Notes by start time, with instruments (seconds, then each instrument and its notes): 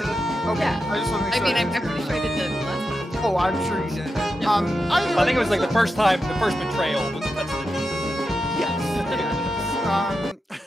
0.03 fingered electric bass A#1, baritone saxophone A#2, tenor saxophone A#3, trumpet A#4, kick, closed hi-hat, claves, shekere
0.18 fingered electric bass A#1, clean electric guitar D3, kick
0.29 snare, closed hi-hat, high conga, low conga, shekere
0.43 fingered electric bass F2, tine electric piano G#3 B3 D4 F4, high conga
0.55 baritone saxophone G#2, clean electric guitar D3, tenor saxophone G#3, trumpet G#4, snare, closed hi-hat, high conga, low conga, claves, shekere
0.69 kick, high conga
0.79 fingered electric bass D2, baritone saxophone A#2, clean electric guitar F3, trumpet A#4, open hi-hat, low conga, shekere
0.86 tenor saxophone A#3
0.94 clean electric guitar D3, tine electric piano G#3 B3 D4 F4, high conga, claves
1.06 fingered electric bass A#1, kick, closed hi-hat, high conga, shekere
1.20 clean electric guitar F#3, kick
1.32 fingered electric bass G#1, clean electric guitar G#3, snare, closed hi-hat, claves, shekere
1.45 tine electric piano G#3 B3 D4 G#4, snare
1.57 fingered electric bass F2, clean electric guitar F3, snare, closed hi-hat, high conga, claves, shekere
1.73 muted fingered electric bass stroke
1.83 fingered electric bass A#1, clean electric guitar D3, baritone saxophone D3, tenor saxophone D4, closed hi-hat, high conga, low conga, shekere
1.87 trumpet D5
1.96 tine electric piano G#3 B3 D4 G#4, snare, closed hi-hat
2.08 clean electric guitar D#3, baritone saxophone D#3, tenor saxophone D#4, muted fingered electric bass stroke, kick, closed hi-hat, high conga, claves, shekere
2.13 trumpet D#5
2.24 fingered electric bass D#2, kick
2.34 clean electric guitar C#3, snare, closed hi-hat, high conga, shekere
2.50 fingered electric bass C#2, tine electric piano G#3 C#4 F#4 A#4, snare
2.60 clean electric guitar C#3, baritone saxophone C#3, tenor saxophone C#4, trumpet C#5, closed hi-hat, high conga, claves, shekere
2.76 high conga
2.87 fingered electric bass C#2, baritone saxophone C#3, clean electric guitar F#3, tenor saxophone C#4, open hi-hat, low conga, shekere
2.91 trumpet C#5
3.00 clean electric guitar F3, tine electric piano G#3 C#4 F#4 A#4, closed hi-hat, claves
3.12 fingered electric bass D#2, tenor saxophone A#3, trumpet A#4, kick, closed hi-hat, high conga, shekere
3.17 baritone saxophone A#2
3.38 baritone saxophone A#2, clean electric guitar D#3, tenor saxophone A#3, kick, closed hi-hat, claves, shekere
3.42 trumpet A#4
3.52 fingered electric bass F#2, clean electric guitar F#3, tine electric piano G#3 C#4 F#4 A#4, snare
3.64 closed hi-hat, high conga, claves, shekere
3.78 fingered electric bass D#2, clean electric guitar F3
3.90 clean electric guitar D#3, closed hi-hat, high conga, low conga, shekere
4.04 tine electric piano G#3 C#4 F#4 A#4, snare, closed hi-hat
4.15 fingered electric bass A#1, baritone saxophone G#2, tenor saxophone G#3, trumpet G#4, kick, closed hi-hat, claves, shekere
4.30 fingered electric bass A#1, clean electric guitar D3, kick
4.41 baritone saxophone F2, tenor saxophone F3, trumpet F4, snare, closed hi-hat, high conga, shekere
4.55 fingered electric bass F2, tine electric piano B3 D4 F4 G#4, snare, high conga
4.66 clean electric guitar D3, closed hi-hat, claves, shekere
4.80 kick, high conga
4.92 fingered electric bass D2, clean electric guitar F3, open hi-hat, low conga, shekere
5.06 clean electric guitar D3, tine electric piano B3 D4 F4 A#4, claves
5.18 fingered electric bass A#1, kick, snare, closed hi-hat, high conga, shekere
5.33 clean electric guitar F#3, kick
5.43 fingered electric bass G#1, clean electric guitar G#3, snare, closed hi-hat, claves, shekere
5.59 tine electric piano B3 D4 F4 B4, snare
5.70 fingered electric bass F2, clean electric guitar F3, closed hi-hat, high conga, claves, shekere
5.85 muted fingered electric bass stroke
5.95 fingered electric bass A#1, clean electric guitar D3, closed hi-hat, high conga, low conga, shekere
6.09 tine electric piano B3 D4 F4 A#4, snare, closed hi-hat
6.21 baritone saxophone F#2, clean electric guitar D#3, tenor saxophone F#3, trumpet F#4, kick, closed hi-hat, claves, shekere
6.36 fingered electric bass D#2, kick
6.46 clean electric guitar C#3, snare, closed hi-hat, high conga, low conga, shekere
6.61 fingered electric bass C#2, tine electric piano G#3 C#4 F#4 A#4, high conga
6.72 baritone saxophone A#2, clean electric guitar C#3, tenor saxophone A#3, trumpet A#4, closed hi-hat, high conga, claves, shekere
6.85 baritone saxophone C#3, tenor saxophone C#4, trumpet C#5, high conga
6.96 fingered electric bass C#2, baritone saxophone C#3, clean electric guitar F#3, tenor saxophone C#4, trumpet C#5, open hi-hat, low conga, shekere
7.12 clean electric guitar F3, tine electric piano G#3 C#4 F#4 G#4, closed hi-hat, claves
7.21 baritone saxophone D#3, tenor saxophone D#4, trumpet D#5, kick, closed hi-hat
7.26 fingered electric bass D#2, shekere
7.36 tenor saxophone D#4, trumpet D#5
7.40 baritone saxophone D#3
7.48 baritone saxophone C#3, clean electric guitar D#3, tenor saxophone C#4, trumpet C#5, kick
7.52 closed hi-hat, claves, shekere
7.64 fingered electric bass F#2, clean electric guitar F#3, tine electric piano G#3 C#4 F#4 C#5, snare
7.74 baritone saxophone C#3, tenor saxophone C#4, trumpet C#5, high conga, claves, shekere
7.78 snare, closed hi-hat
7.91 fingered electric bass D#2, clean electric guitar F3
8.03 clean electric guitar D#3, snare, closed hi-hat, high conga, low conga, shekere
8.16 tine electric piano G#3 C#4 F#4 A#4, snare, closed hi-hat
8.26 fingered electric bass A#1, baritone saxophone A#2, tenor saxophone A#3, trumpet A#4, kick, claves, shekere
8.31 closed hi-hat
8.43 fingered electric bass A#1, clean electric guitar D3, kick
8.55 snare, closed hi-hat, high conga, shekere
8.66 fingered electric bass F2, tine electric piano B3 D4 F4 G#4
8.71 snare
8.77 clean electric guitar D3, tenor saxophone G#3, trumpet G#4, claves
8.81 baritone saxophone G#2, closed hi-hat, high conga, low conga, shekere
8.95 kick, high conga
9.05 fingered electric bass D2, baritone saxophone A#2, clean electric guitar G#3, tenor saxophone A#3, trumpet A#4, open hi-hat, low conga, shekere
9.19 clean electric guitar D3, tine electric piano B3 D4 F4 B4, high conga, claves
9.32 fingered electric bass A#1, kick, closed hi-hat, high conga, shekere
9.46 clean electric guitar F#3, kick
9.57 fingered electric bass G#1, clean electric guitar G#3, closed hi-hat, claves, shekere
9.70 tine electric piano B3 D4 F4 G#4, snare
9.83 fingered electric bass F2, clean electric guitar F3, closed hi-hat, high conga, claves, shekere
9.97 muted fingered electric bass stroke
10.07 fingered electric bass A#1, baritone saxophone D3, clean electric guitar D3, tenor saxophone D4, trumpet D5, snare, closed hi-hat, high conga, low conga, shekere
10.22 tine electric piano B3 D4 F4 B4, snare, closed hi-hat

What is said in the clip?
the okay? Yeah. I just want to make I sure. mean, I I'm, I'm understand pretty the- sure I did that last time too. Oh, I'm sure you did. Yeah. Um, either I think it was like the first time, the first betrayal was cuts the deepest. I think. Yes, yeah, it is. Um,